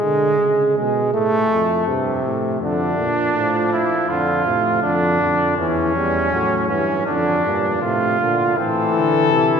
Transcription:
0.00 0.39 D3 medium
0.00 0.75 G#3 medium
0.40 0.76 C#3 medium
0.78 1.13 B2 medium
0.78 1.13 G#3 medium
1.14 1.50 A2 medium
1.14 1.86 A3 medium
1.50 1.88 F2 medium
1.87 2.23 G2 medium
1.87 2.60 C3 medium
2.23 2.59 A2 medium
2.60 2.97 F2 medium
2.60 3.08 D3 medium
2.60 3.68 D4 medium
2.97 3.36 A#2 medium
3.35 3.83 A2 medium
3.35 4.06 F3 medium
3.72 4.10 E4 medium
4.09 4.44 F2 medium
4.09 4.46 D3 medium
4.09 4.81 F4 medium
4.46 4.83 A2 medium
4.46 4.85 C3 medium
4.82 5.20 F2 medium
4.82 5.57 D3 medium
4.82 5.56 D4 medium
5.21 5.57 F2 medium
5.57 5.95 E2 medium
5.57 5.95 E3 medium
5.57 6.67 C#4 medium
5.95 6.31 E2 medium
5.95 6.31 G3 medium
6.32 6.72 A2 medium
6.32 6.72 F#3 medium
6.69 7.07 G2 medium
6.69 7.06 E3 medium
6.69 7.06 C#4 medium
7.07 7.44 F2 medium
7.07 7.44 D3 medium
7.07 7.80 D4 medium
7.45 7.81 G2 medium
7.45 7.84 A#2 medium
7.82 8.19 A2 medium
7.82 8.19 C3 medium
7.82 8.59 F4 medium
8.20 8.56 A#2 medium
8.20 8.56 D3 medium
8.55 8.93 A2 medium
8.55 9.59 E3 medium
8.55 9.06 C4 medium
8.55 9.59 A4 medium
8.94 9.33 D3 medium
9.31 9.59 C3 medium
9.31 9.59 E4 medium

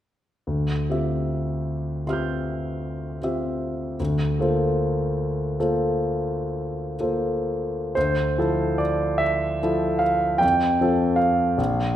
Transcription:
0.47 0.88 D2 soft
0.90 2.04 C4 soft
0.90 2.04 F4 soft
0.90 2.04 G4 soft
0.90 2.05 E5 soft
2.07 3.18 C4 soft
2.07 3.18 F4 soft
2.07 3.19 G4 soft
2.07 3.19 E5 soft
2.07 3.95 C6 soft
2.07 3.97 F6 soft
2.13 3.98 G6 soft
3.23 3.96 C4 soft
3.23 3.96 F4 soft
3.23 3.96 G4 soft
3.23 3.96 E5 soft
4.00 4.37 D2 soft
4.39 5.57 A#3 soft
4.39 5.57 F4 soft
4.39 5.57 A4 soft
4.39 5.58 C5 soft
5.59 6.94 A#3 soft
5.59 6.94 F4 soft
5.59 6.94 A4 soft
5.59 6.95 C5 soft
7.00 7.92 A#3 soft
7.00 7.93 F4 soft
7.00 7.93 A4 soft
7.00 7.93 C5 soft
7.95 8.37 D2 soft
7.95 8.80 C5 soft
8.38 9.59 F3 soft
8.38 9.59 E4 soft
8.38 9.59 A4 soft
8.78 9.21 D5 soft
9.18 10.01 E5 medium
9.63 10.39 F3 soft
9.63 10.39 E4 soft
9.63 10.39 A4 soft
9.99 10.40 F5 soft
10.38 10.79 F2 soft
10.38 11.17 G5 soft
10.81 11.54 F3 soft
10.81 11.55 C4 soft
10.81 11.55 F4 soft
10.81 11.55 A4 soft
11.16 11.96 F5 soft
11.58 11.96 A#1 soft

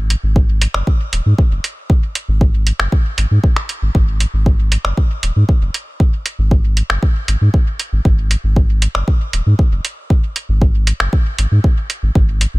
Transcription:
0.00 0.15 G#1 loud
0.10 closed hi-hat medium
0.23 0.67 G#1 loud
0.36 kick loud
0.61 closed hi-hat medium
0.74 0.82 F#1 medium
0.74 finger snap medium
0.87 kick loud
1.13 1.21 D#1 medium
1.13 closed hi-hat medium
1.26 1.34 G#2 medium
1.38 kick loud
1.51 1.59 F#1 medium
1.64 closed hi-hat medium
1.90 kick loud
2.15 closed hi-hat medium
2.28 2.72 G#1 loud
2.41 kick loud
2.67 closed hi-hat medium
2.80 2.87 F#1 medium
2.80 finger snap medium
2.92 kick loud
3.18 3.26 G#1 medium
3.18 closed hi-hat medium
3.31 3.39 G#2 medium
3.44 kick loud
3.56 finger snap medium
3.69 closed hi-hat medium
3.82 3.90 G#1 medium
3.95 4.26 G#1 loud
3.95 kick loud
4.20 closed hi-hat medium
4.33 4.77 G#1 loud
4.46 kick loud
4.72 closed hi-hat medium
4.85 4.93 F#1 medium
4.85 finger snap medium
4.97 kick loud
5.23 5.31 D#1 medium
5.23 closed hi-hat medium
5.36 5.44 G#2 medium
5.49 kick loud
5.62 5.70 F#1 medium
5.74 closed hi-hat medium
6.00 kick loud
6.26 closed hi-hat medium
6.39 6.82 G#1 loud
6.51 kick loud
6.77 closed hi-hat medium
6.90 6.98 F#1 medium
6.90 finger snap medium
7.03 kick loud
7.28 7.36 G#1 medium
7.28 closed hi-hat medium
7.41 7.49 G#2 medium
7.54 kick medium
7.79 closed hi-hat medium
7.92 8.00 G#1 medium
8.05 8.36 G#1 loud
8.05 kick loud
8.31 closed hi-hat medium
8.44 8.87 G#1 loud
8.56 kick medium
8.82 closed hi-hat medium
8.95 9.03 F#1 medium
8.95 finger snap medium
9.08 kick loud
9.33 9.41 D#1 medium
9.33 closed hi-hat medium
9.46 9.54 G#2 medium
9.59 kick loud
9.72 9.80 F#1 medium
9.85 closed hi-hat medium
10.10 kick loud
10.36 closed hi-hat medium
10.49 10.92 G#1 loud
10.62 kick loud
10.87 closed hi-hat medium
11.00 11.08 F#1 medium
11.00 finger snap medium
11.13 kick loud
11.38 11.46 G#1 medium
11.38 closed hi-hat medium
11.51 11.59 G#2 medium
11.64 kick loud
11.90 closed hi-hat medium
12.03 12.11 G#1 medium
12.15 12.46 G#1 loud
12.15 kick loud
12.41 closed hi-hat medium
12.54 12.58 G#1 loud

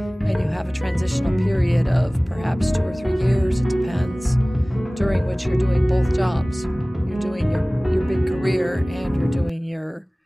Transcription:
0.06 shaker medium
0.20 0.32 G#1 loud
0.20 0.64 D#4 medium
0.20 closed hi-hat soft
0.20 shaker soft
0.35 1.05 C#2 loud
0.35 kick loud
0.35 cross-stick medium
0.35 closed hi-hat medium
0.35 low conga medium
0.35 shaker soft
0.51 shaker soft
0.65 0.80 B3 medium
0.65 shaker medium
0.81 0.94 B4 loud
0.81 closed hi-hat soft
0.81 shaker soft
0.95 1.10 B3 medium
0.95 kick loud
0.95 closed hi-hat medium
0.95 shaker soft
1.11 1.24 C#4 medium
1.11 closed hi-hat soft
1.11 low conga medium
1.11 shaker soft
1.25 1.49 G#1 medium
1.25 1.34 F#3 medium
1.25 shaker medium
1.41 1.54 B4 medium
1.41 closed hi-hat soft
1.41 shaker soft
1.55 1.79 B1 loud
1.55 9.49 E3 medium
1.55 2.14 B3 medium
1.55 kick loud
1.55 closed hi-hat medium
1.55 shaker soft
1.70 6.35 A3 medium
1.70 closed hi-hat soft
1.70 low conga medium
1.70 shaker soft
1.85 1.97 B1 loud
1.85 darbuka ka soft
1.85 darbuka tek medium
1.85 shaker medium
2.00 7.16 F#4 medium
2.00 closed hi-hat soft
2.00 darbuka dum medium
2.00 shaker soft
2.12 9.49 B3 medium
2.12 kick loud
2.12 closed hi-hat medium
2.12 shaker soft
2.31 2.44 A3 medium
2.31 shaker soft
2.45 low conga medium
2.45 shaker medium
2.60 2.72 F#1 loud
2.60 3.04 D#4 medium
2.60 closed hi-hat soft
2.60 shaker soft
2.75 kick loud
2.75 cross-stick medium
2.75 closed hi-hat medium
2.75 shaker soft
2.91 shaker soft
3.05 3.17 E2 medium
3.05 3.14 F#4 loud
3.05 darbuka tek medium
3.05 darbuka dum medium
3.05 shaker medium
3.14 9.49 B4 medium
3.20 3.32 B1 medium
3.20 3.34 B3 medium
3.20 closed hi-hat soft
3.20 darbuka ka medium
3.20 low conga medium
3.20 shaker soft
3.35 3.50 F#4 medium
3.35 kick loud
3.35 closed hi-hat medium
3.35 shaker soft
3.50 3.62 B1 loud
3.50 3.64 B3 medium
3.50 closed hi-hat soft
3.50 darbuka tek soft
3.50 shaker soft
3.65 3.80 F#4 loud
3.65 darbuka ka medium
3.65 darbuka tek medium
3.65 shaker medium
3.80 closed hi-hat soft
3.80 shaker soft
3.95 4.54 B3 medium
3.95 kick loud
3.95 closed hi-hat medium
3.95 low conga medium
3.95 shaker soft
4.10 closed hi-hat soft
4.10 shaker soft
4.25 4.37 B1 loud
4.25 darbuka ka medium
4.25 darbuka tek medium
4.25 shaker medium
4.41 closed hi-hat soft
4.41 darbuka dum medium
4.41 shaker soft
4.55 kick loud
4.55 closed hi-hat medium
4.55 shaker soft
4.70 4.84 A3 medium
4.70 low conga medium
4.70 shaker soft
4.85 darbuka tek medium
4.85 shaker medium
5.00 5.12 F#1 loud
5.00 5.44 D#4 medium
5.00 closed hi-hat soft
5.00 darbuka ka soft
5.00 shaker soft
5.15 5.27 B1 medium
5.15 kick loud
5.15 cross-stick medium
5.15 closed hi-hat medium
5.15 shaker soft
5.31 darbuka ka medium
5.31 shaker soft
5.45 6.00 B1 loud
5.45 5.54 F#4 loud
5.45 low conga medium
5.45 shaker medium
5.61 5.73 B3 medium
5.61 closed hi-hat soft
5.61 darbuka tek medium
5.61 shaker soft
5.75 5.90 F#4 medium
5.75 kick loud
5.75 closed hi-hat medium
5.75 shaker soft
5.90 6.04 B3 medium
5.90 closed hi-hat soft
5.90 darbuka dum medium
5.90 shaker soft
6.04 6.29 E2 medium
6.04 6.20 F#4 loud
6.04 darbuka ka medium
6.04 darbuka tek medium
6.04 shaker medium
6.21 closed hi-hat soft
6.21 low conga medium
6.21 shaker soft
6.35 6.59 C#2 medium
6.35 6.94 B3 medium
6.35 kick loud
6.35 closed hi-hat medium
6.35 shaker soft
6.51 closed hi-hat soft
6.51 shaker soft
6.64 6.77 C#2 loud
6.64 darbuka ka soft
6.64 darbuka tek medium
6.64 shaker medium
6.80 closed hi-hat soft
6.80 darbuka dum medium
6.80 shaker soft
6.95 9.49 C#4 medium
6.95 kick loud
6.95 closed hi-hat medium
6.95 low conga medium
6.95 shaker soft
7.11 7.24 G#3 medium
7.11 9.49 G#4 medium
7.11 shaker soft
7.25 shaker medium
7.40 7.52 G#1 loud
7.40 7.84 D#4 medium
7.40 closed hi-hat soft
7.40 shaker soft
7.54 kick loud
7.54 cross-stick medium
7.54 closed hi-hat medium
7.54 shaker soft
7.71 low conga medium
7.71 shaker soft
7.85 7.97 E2 medium
7.85 7.94 F#4 loud
7.85 darbuka tek medium
7.85 darbuka dum medium
7.85 shaker medium
8.00 8.12 C#2 medium
8.00 8.13 B3 medium
8.00 closed hi-hat soft
8.00 darbuka ka medium
8.00 shaker soft
8.14 8.30 F#4 medium
8.14 kick loud
8.14 closed hi-hat medium
8.14 shaker soft
8.30 8.42 C#2 loud
8.30 8.44 B3 medium
8.30 closed hi-hat soft
8.30 darbuka tek soft
8.30 shaker soft
8.45 8.60 F#4 loud
8.45 darbuka ka medium
8.45 darbuka tek medium
8.45 low conga medium
8.45 shaker medium
8.60 closed hi-hat soft
8.60 shaker soft
8.74 9.33 B3 medium
8.74 kick loud
8.74 closed hi-hat medium
8.74 shaker soft
8.90 closed hi-hat soft
8.90 shaker soft
9.05 9.17 C#2 loud
9.05 darbuka ka medium
9.05 darbuka tek medium
9.05 shaker medium
9.20 closed hi-hat soft
9.20 low conga medium
9.20 darbuka dum medium
9.20 shaker soft
9.34 kick loud
9.34 closed hi-hat medium
9.34 shaker soft

